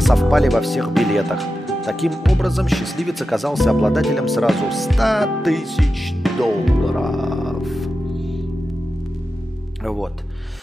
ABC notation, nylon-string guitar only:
X:1
M:4/4
L:1/16
Q:"Swing 16ths" 1/4=68
K:Em
V:1 name="Nylon-string guitar"
B2 A2 G3 G2 z6 z | B2 A2 G3 G2 z3 =F2 E2- | E12 z4 |]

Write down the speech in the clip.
совпали во всех билетах. Таким образом, счастливец оказался обладателем сразу 100 тысяч долларов. Вот.